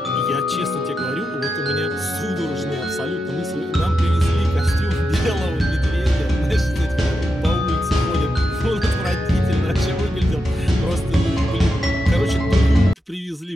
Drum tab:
CC |--------|--------|--------|--------|
SD |--------|--------|--o---o-|--o---o-|
FT |--------|--------|oooooooo|oooooooo|
BD |--------|--------|o-o-o-o-|o-o-o-o-|

CC |--------|--------|x-------|
SD |--o---o-|--o---o-|--o---o-|
FT |oooooooo|oooooooo|oooooooo|
BD |o-o-o-o-|o-o-o-o-|o-o-o-o-|